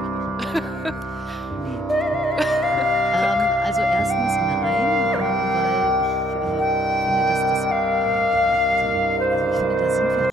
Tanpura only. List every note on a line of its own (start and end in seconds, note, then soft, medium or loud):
0.00 0.88 C2 medium
0.00 1.50 G2 soft
0.00 0.26 C3 soft
0.26 2.12 C3 medium
0.88 3.35 C2 medium
1.50 3.98 G2 soft
2.12 2.72 C3 medium
2.72 4.60 C3 soft
3.35 5.82 C2 medium
3.98 6.46 G2 soft
4.60 5.20 C3 soft
5.20 7.08 C3 medium
5.82 8.32 C2 medium
6.46 8.93 G2 soft
7.08 7.70 C3 soft
7.70 9.56 C3 soft
8.32 10.30 C2 soft
8.94 10.30 G2 soft
9.56 10.19 C3 medium
10.19 10.30 C3 medium